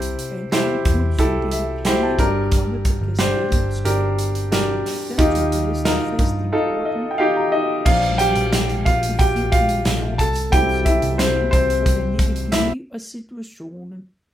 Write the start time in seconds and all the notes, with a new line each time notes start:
Already playing: C2 C3 E4 G4 C5
0.02 closed hi-hat
0.19 closed hi-hat
0.52 E4 G4 C5, snare, closed hi-hat
0.85 E2, kick, closed hi-hat
1.18 C2 E4 G4 A4, kick, closed hi-hat
1.51 E5, closed hi-hat
1.85 E4 G4 C5 G5, snare, closed hi-hat
2.03 A5
2.18 G1 G2 D4 G4 A#4 A#5, kick, closed hi-hat
2.52 kick, closed hi-hat
2.85 kick, closed hi-hat
3.01 G1
3.18 D4 G4 C5, snare, closed hi-hat
3.52 G1, kick, closed hi-hat
3.85 G1 D4 G4 A#4, closed hi-hat
4.19 closed hi-hat
4.35 closed hi-hat
4.52 D4 G4 A#4, snare, closed hi-hat
4.86 snare, open hi-hat
5.18 D#2 D#3 D#4 F4 G4, kick, closed hi-hat
5.35 closed hi-hat
5.52 closed hi-hat
5.85 D#4 F4 A#4, snare, closed hi-hat
6.19 G2, kick, closed hi-hat
6.52 D#4 F4 A4
6.85 D#5
7.11 G5
7.18 D#4 F4 G4 F5 G5
7.36 A#5
7.52 D#4 D#5
7.85 A#1 F3 A#3 D4 F4 F5, kick, crash
8.02 closed hi-hat
8.18 G4 G5, closed hi-hat
8.35 A#1, closed hi-hat
8.53 snare, closed hi-hat
8.69 closed hi-hat
8.85 A#1 F4 F5, kick, closed hi-hat
9.03 closed hi-hat
9.19 A#1 G4 G5, kick, closed hi-hat
9.36 closed hi-hat
9.52 F4 F5, kick, closed hi-hat
9.69 closed hi-hat
9.85 A#1, snare, closed hi-hat
10.18 C2 A4 A5, kick, closed hi-hat
10.36 closed hi-hat
10.52 C2 G3 C4 E4 G4 G5, kick, closed hi-hat
10.85 E4 E5, kick, closed hi-hat
11.02 C2, closed hi-hat
11.18 C4 C5, snare, closed hi-hat
11.51 C2 C4 C5, kick, closed hi-hat
11.70 closed hi-hat
11.86 C2, kick, closed hi-hat
12.19 kick, closed hi-hat
12.36 closed hi-hat
12.52 E4 E5, snare, closed hi-hat